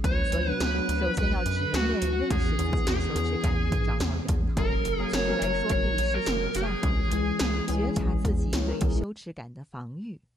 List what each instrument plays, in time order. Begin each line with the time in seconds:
0.03 analog synth bass D2, tine electric piano F#3 B3 D4 B4, lead electric guitar C#5, kick, closed hi-hat
0.32 analog synth bass D2, closed hi-hat
0.46 tine electric piano F#3 B3 D4 B4, lead electric guitar B4
0.60 analog synth bass D2, lead electric guitar B4, snare, closed hi-hat
0.74 tine electric piano F#3 B3 D4 B4
0.89 analog synth bass D2, closed hi-hat
1.17 analog synth bass D2, lead electric guitar B4, kick, closed hi-hat
1.46 analog synth bass F#2, closed hi-hat
1.73 analog synth bass D2, lead electric guitar F#4, snare, closed hi-hat
2.02 analog synth bass D2, closed hi-hat
2.29 analog synth bass E2, tine electric piano E3 B3 C#4 G#4, lead electric guitar G#4, kick, closed hi-hat
2.58 analog synth bass E2, tine electric piano E3 B3 C#4 G#4, closed hi-hat
2.73 kick
2.87 analog synth bass E2, lead electric guitar G#4, snare, closed hi-hat
3.15 analog synth bass E2, tine electric piano E3 B3 C#4 G#4, closed hi-hat
3.44 analog synth bass E2, kick, closed hi-hat
3.72 analog synth bass G#2, kick, closed hi-hat
4.00 analog synth bass E2, snare, closed hi-hat
4.28 analog synth bass E2, kick, closed hi-hat
4.56 analog synth bass F#1, tine electric piano F#3 A#3 C#4 A#4, lead electric guitar A#4, kick, closed hi-hat
4.85 analog synth bass F#1, closed hi-hat
4.99 tine electric piano F#3 A#3 C#4 A#4
5.13 analog synth bass F#1, lead electric guitar C#5, snare, closed hi-hat
5.27 tine electric piano F#3 A#3 C#4 A#4
5.41 analog synth bass F#1, lead electric guitar C#5, closed hi-hat
5.69 analog synth bass F#1, lead electric guitar C#5, kick, closed hi-hat
5.98 analog synth bass A#1, closed hi-hat
6.14 lead electric guitar A#4
6.26 analog synth bass F#1, snare, closed hi-hat
6.55 analog synth bass F#1, lead electric guitar G#4, closed hi-hat
6.83 analog synth bass C#2, tine electric piano E3 G#3 C#4 G#4, kick, closed hi-hat
7.11 analog synth bass C#2, tine electric piano E3 G#3 C#4 G#4, closed hi-hat
7.39 analog synth bass C#2, snare, closed hi-hat
7.68 analog synth bass C#2, tine electric piano E3 G#3 C#4 G#4, closed hi-hat
7.96 analog synth bass C#2, kick, closed hi-hat
8.25 analog synth bass E2, kick, closed hi-hat
8.53 analog synth bass C#2, tine electric piano E4 C#5, snare, closed hi-hat
8.67 tine electric piano C#4 A#4
8.81 analog synth bass C#2, tine electric piano B3 G#4, kick, closed hi-hat
8.96 tine electric piano G#3 E4